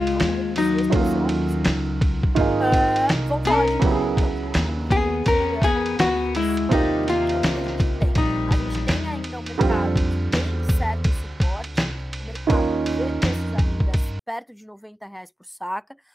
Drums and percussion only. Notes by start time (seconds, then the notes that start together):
0.07 ride
0.20 snare, hi-hat pedal, ride
0.56 ride
0.78 ride
0.92 kick, ride
1.29 ride
1.65 snare, hi-hat pedal, ride
2.01 kick, ride
2.23 kick
2.36 kick, ride
2.72 kick, ride
2.96 ride
3.09 snare, hi-hat pedal, ride
3.45 ride
3.67 ride
3.82 kick, ride
4.17 kick, ride
4.54 snare, hi-hat pedal, ride
4.91 kick, ride
5.26 kick, ride
5.62 kick, ride
5.86 ride
5.99 snare, hi-hat pedal, ride
6.35 ride
6.57 ride
6.71 kick, ride
7.08 snare, ride
7.29 ride
7.43 snare, hi-hat pedal, ride
7.67 snare
7.80 kick, ride
8.02 kick
8.15 kick, ride
8.51 kick, ride
8.75 snare, ride
8.88 snare, hi-hat pedal, ride
9.24 ride
9.46 ride
9.61 kick, ride
9.96 kick, ride
10.32 snare, hi-hat pedal, ride
10.69 kick, ride
11.04 kick, ride
11.40 kick, ride
11.64 ride
11.77 snare, hi-hat pedal, ride
12.13 ride
12.35 ride
12.50 kick, ride
12.86 ride
13.22 snare, hi-hat pedal, ride
13.58 kick, ride
13.80 kick
13.94 kick, ride